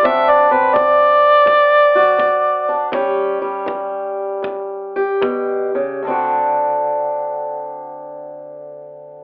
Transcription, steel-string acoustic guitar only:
0.03 0.70 D2 medium
0.03 0.50 C4 medium
0.03 2.67 D4 medium
0.03 1.94 F#4 medium
0.51 2.89 C4 medium
0.74 1.42 D3 medium
1.46 2.14 A2 medium
1.95 2.90 F#4 medium
2.18 2.88 D3 medium
2.69 2.90 D4 medium
2.92 3.62 A2 medium
2.92 3.40 G3 medium
2.92 6.00 C#4 medium
2.92 4.95 G4 medium
3.42 6.02 G3 medium
3.66 4.38 E3 medium
4.43 5.16 E2 medium
4.96 5.99 G4 medium
5.21 5.75 B2 medium
5.75 6.02 C#3 medium
6.03 9.23 D2 medium
6.03 9.23 D3 medium
6.07 9.23 C4 medium
6.07 9.23 D4 soft
6.07 9.23 F#4 soft

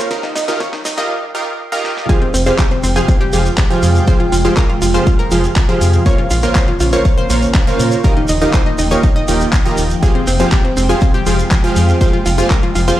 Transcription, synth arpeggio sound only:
0.11 0.19 A#4 loud
0.23 0.31 D#4 medium
0.36 0.43 D#4 medium
0.48 0.56 D#4 medium
0.60 0.68 C#5 medium
0.73 0.81 D#4 medium
0.85 0.93 D#4 medium
0.98 1.05 D#5 medium
2.09 2.17 G#4 loud
2.22 2.29 C4 medium
2.34 2.42 C4 medium
2.46 2.54 C4 medium
2.59 2.67 G4 loud
2.71 2.79 C4 medium
2.83 2.91 C4 medium
2.96 3.04 G#4 medium
3.08 3.16 C4 medium
3.21 3.98 G4 loud
4.07 4.15 C5 loud
4.20 4.28 F4 medium
4.32 4.40 F4 medium
4.45 4.52 F4 medium
4.57 4.65 A#4 medium
4.70 4.77 F4 medium
4.82 4.90 F4 medium
4.94 5.02 C5 medium
5.07 5.15 F4 medium
5.19 5.96 A#4 loud
6.06 6.14 C#5 loud
6.18 6.26 F4 medium
6.31 6.39 F4 medium
6.43 6.51 F4 medium
6.56 6.63 C5 loud
6.68 6.76 F4 medium
6.80 6.88 F4 medium
6.93 7.01 C#5 medium
7.05 7.13 F4 medium
7.18 7.94 C5 loud
8.04 8.12 A#4 loud
8.17 8.24 D#4 medium
8.29 8.37 D#4 medium
8.42 8.49 D#4 medium
8.54 8.62 C5 loud
8.66 8.74 D#4 medium
8.79 8.86 D#4 medium
8.91 8.99 C#5 medium
9.03 9.11 D#4 medium
9.16 9.93 D#5 loud
10.03 10.10 G#4 loud
10.15 10.23 C4 medium
10.27 10.35 C4 medium
10.40 10.48 C4 medium
10.52 10.60 G4 loud
10.64 10.72 C4 medium
10.77 10.85 C4 medium
10.89 10.97 G#4 medium
11.02 11.10 C4 medium
11.14 11.91 G4 loud
12.01 12.09 C5 loud
12.13 12.21 F4 medium
12.26 12.34 F4 medium
12.38 12.46 F4 medium
12.51 12.58 A#4 medium
12.63 12.71 F4 medium
12.75 12.83 F4 medium
12.88 12.96 C5 medium

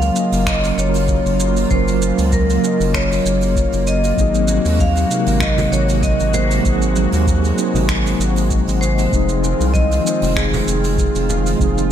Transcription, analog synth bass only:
0.00 0.11 C#2 medium
0.32 0.72 F#1 medium
0.77 1.19 F#1 loud
1.25 1.65 F#1 medium
1.71 2.12 F#1 loud
2.18 2.58 C#2 medium
2.80 3.20 F#1 medium
3.25 3.67 F#1 medium
3.73 4.13 F#1 medium
4.18 4.59 G#1 loud
4.65 5.05 D#2 medium
5.27 5.67 G#1 medium
5.72 6.14 G#1 medium
6.20 6.60 G#1 medium
6.65 7.07 G#1 loud
7.13 7.53 D#2 medium
7.74 8.14 G#1 medium
8.19 8.61 G#1 medium
8.67 9.07 G#1 medium
9.13 9.54 F1 loud
9.60 10.00 C2 medium
10.22 10.62 F1 medium
10.67 11.09 F1 medium
11.15 11.55 F1 medium
11.60 11.92 F1 loud

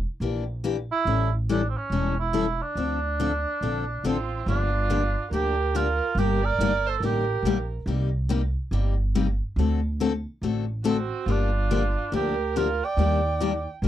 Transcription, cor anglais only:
0.92 1.31 E4 loud
1.50 1.67 D4 medium
1.70 1.79 C4 medium
1.77 2.19 C#4 medium
2.20 2.64 E4 loud
2.62 4.04 D4 loud
4.06 4.45 C4 medium
4.49 5.29 D4 loud
5.34 5.78 G4 loud
5.77 6.20 F4 medium
6.19 6.47 G4 loud
6.45 6.91 A#4 loud
6.89 7.03 A4 loud
7.05 7.69 G4 medium
10.88 11.32 C4 medium
11.31 12.14 D4 loud
12.16 12.59 G4 medium
12.58 12.87 F4 medium
12.85 13.69 D5 loud

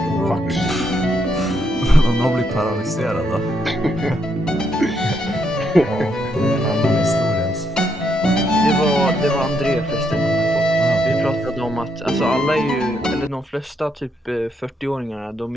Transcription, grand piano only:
0.00 0.10 A1 medium
0.00 0.44 E2 soft
0.00 0.32 C#4 medium
0.00 0.21 A4 medium
0.10 0.55 A1 medium
0.21 0.40 A4 soft
0.32 0.51 C#4 soft
0.44 0.56 E2 soft
0.56 1.00 B1 medium
0.69 0.87 F#4 soft
0.80 0.98 B3 soft
0.90 1.09 F#2 soft
1.01 1.49 B1 soft
1.14 1.34 F#4 soft
1.26 1.46 B3 soft
1.37 1.50 F#2 soft
1.50 1.98 G2 medium
1.62 1.82 E4 soft
1.74 1.94 B3 soft
1.87 2.07 G3 soft
1.99 2.47 G2 soft
2.12 2.31 E4 soft
2.24 2.44 B3 soft
2.38 2.50 G3 soft
2.50 2.97 A2 soft
2.62 2.82 E4 soft
2.74 2.94 A3 soft
2.86 3.06 E3 soft
2.98 3.47 A2 soft
3.12 3.32 E4 soft
3.24 3.44 A3 soft
3.36 3.56 E3 soft
3.49 3.98 A2 soft
3.61 3.81 E4 soft
3.73 3.93 A3 soft
3.85 4.05 E3 soft
4.00 4.47 A2 soft
4.12 4.31 E4 soft
4.24 4.43 A3 soft
4.36 4.48 E3 soft
4.46 6.33 D2 medium
4.46 6.33 A3 soft
4.46 6.34 F#4 soft
4.46 6.34 D5 soft
6.35 6.82 A1 medium
6.35 6.82 A3 soft
6.35 6.82 G4 soft
6.35 6.82 C#5 soft
6.83 8.19 A1 medium
6.83 8.19 A3 soft
6.83 8.20 G4 medium
6.83 8.20 C#5 soft
8.23 10.10 B1 medium
8.23 10.10 D4 medium
8.23 10.10 F#4 medium
8.23 10.10 D5 medium
10.12 11.07 A1 medium
10.12 11.07 E4 soft
10.12 11.08 A4 soft
10.12 11.08 D5 soft
11.09 12.04 A1 medium
11.09 12.04 E4 soft
11.09 12.04 A4 soft
11.09 12.05 C#5 soft
12.06 12.99 C2 medium
12.06 12.99 E4 soft
12.06 13.00 G4 soft
12.06 13.00 A4 soft
13.01 13.27 D2 medium
13.01 13.27 D4 soft
13.01 13.27 F#4 soft
13.01 13.27 A4 soft

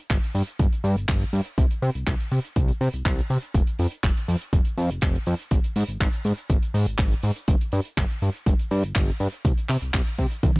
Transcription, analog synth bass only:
0.10 0.18 G1 loud
0.35 0.43 G2 medium
0.59 0.67 G1 medium
0.84 0.96 G2 medium
0.97 1.06 G1 soft
1.09 1.24 G1 medium
1.33 1.41 G2 medium
1.58 1.66 C2 loud
1.82 1.90 C3 medium
1.95 2.05 C2 soft
2.07 2.15 C2 loud
2.32 2.40 C3 medium
2.56 2.72 C2 medium
2.81 2.89 C3 loud
2.94 3.03 C2 soft
3.06 3.21 C2 medium
3.30 3.38 C3 medium
3.54 3.62 F1 medium
3.79 3.87 F2 medium
4.04 4.12 F1 loud
4.28 4.36 F2 medium
4.53 4.61 F1 medium
4.78 4.90 F2 medium
4.91 5.00 F1 soft
5.02 5.18 F1 medium
5.27 5.35 F2 medium
5.51 5.59 G#1 medium
5.76 5.84 G#2 medium
5.89 5.98 G#1 soft
6.00 6.08 G#1 loud
6.25 6.33 G#2 medium
6.50 6.58 G#1 medium
6.74 6.86 G#2 medium
6.87 6.96 G#1 soft
6.99 7.14 G#1 medium
7.23 7.31 G#2 medium
7.48 7.56 G1 medium
7.73 7.81 G2 medium
7.97 8.05 G1 loud
8.22 8.30 G2 medium
8.46 8.54 G1 medium
8.71 8.83 G2 medium
8.84 8.93 G1 soft
8.96 9.11 G1 medium
9.20 9.28 G2 medium
9.45 9.53 C2 loud
9.69 9.77 C3 medium
9.82 9.92 C2 soft
9.94 10.02 C2 loud
10.19 10.26 C3 medium
10.43 10.51 C2 medium

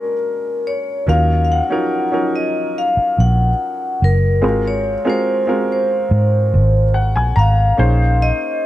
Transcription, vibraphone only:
0.00 0.70 A#4 medium
0.67 1.05 C#5 medium
1.09 1.41 F5 loud
1.45 1.51 F5 medium
1.52 2.30 F#5 loud
2.36 2.78 D#5 medium
2.78 3.20 F5 medium
3.20 4.05 F#5 medium
4.04 4.67 A#4 medium
4.68 5.09 C#5 medium
5.10 5.71 C5 medium
5.72 6.92 C5 medium
7.39 8.24 F5 medium
8.22 8.65 D#5 medium

